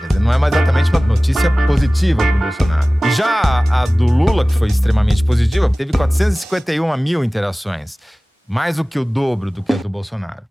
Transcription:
0.10 sub bass D2, kick, closed hi-hat
0.32 closed hi-hat
0.52 sub bass E2, clean electric guitar D4 F4 A4, cross-stick, closed hi-hat
0.74 clean electric guitar D4 F4 A4
0.94 sub bass D2, kick, cross-stick, closed hi-hat
1.16 closed hi-hat
1.35 sub bass C2, clean electric guitar D4 F4 A4, closed hi-hat
1.57 clean electric guitar D4 F4 A4
1.77 sub bass D2, kick, closed hi-hat
1.99 closed hi-hat
2.18 sub bass C2, clean electric guitar D4 F4 A4, closed hi-hat
2.41 clean electric guitar D4 F4 A4
2.60 sub bass D2, kick, cross-stick, closed hi-hat
2.82 closed hi-hat
3.02 clean electric guitar D4 F4 A4, open hi-hat
3.25 clean electric guitar D4 F4 A4, closed hi-hat
3.44 sub bass D2, kick, closed hi-hat
3.66 closed hi-hat
3.86 sub bass E2, closed hi-hat
4.08 closed hi-hat
4.27 sub bass D2, kick, cross-stick, closed hi-hat
4.49 closed hi-hat
4.69 sub bass C2, closed hi-hat
4.90 closed hi-hat
5.11 sub bass D2, kick, closed hi-hat
5.32 closed hi-hat
5.52 sub bass C2, closed hi-hat
5.74 closed hi-hat
5.93 sub bass D2, kick, cross-stick, closed hi-hat
6.15 closed hi-hat
6.35 open hi-hat
6.58 closed hi-hat
9.69 snare

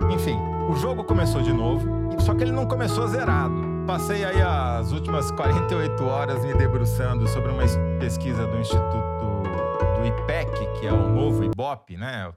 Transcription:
Already playing: santur D4 E4 F#4
0.01 upright bass E2, santur A4, tombak dum
0.09 santur A4
0.16 santur A4
0.25 santur A4
0.32 santur A4
0.39 santur A4
0.46 santur A4
0.53 santur A4
0.60 santur A4
0.72 santur F#4, tombak tek
1.09 upright bass A1, santur E4, tombak dum
1.17 santur E4
1.25 santur E4
1.32 santur E4
1.39 santur E4
1.46 santur E4, tombak tek
1.54 santur E4
1.61 santur E4
1.69 santur E4
1.76 santur E4
2.01 tombak ka
2.18 upright bass A1, santur E4, tombak dum
2.89 santur G#4, tombak tek
3.26 upright bass E2, santur F#4, tombak dum
3.63 tombak tek
3.98 santur G#4
4.18 tombak ka
4.34 upright bass E2, santur A4, tombak dum
4.91 tombak ka
5.08 santur G#4, tombak tek
5.44 upright bass A1, santur A4, tombak dum
5.52 santur B4
5.56 santur A4
5.82 tombak tek
6.00 tombak ka
6.18 tombak tek
6.36 tombak ka
6.52 upright bass A1, santur A4, tombak dum
7.25 santur C#5, tombak tek
7.61 upright bass E2, santur B4, tombak dum
8.00 tombak tek
8.29 santur D5
8.34 santur C#5
8.55 tombak ka
8.70 upright bass E2, santur A4, tombak dum
9.44 santur C#5, tombak tek
9.53 santur B4
9.58 santur C#5
9.74 santur A4
9.80 upright bass A1, santur B4, tombak dum
10.18 tombak tek
10.47 santur D5
10.53 santur C#5
10.73 tombak ka
10.85 santur D4
10.90 upright bass A1, santur E4, tombak dum

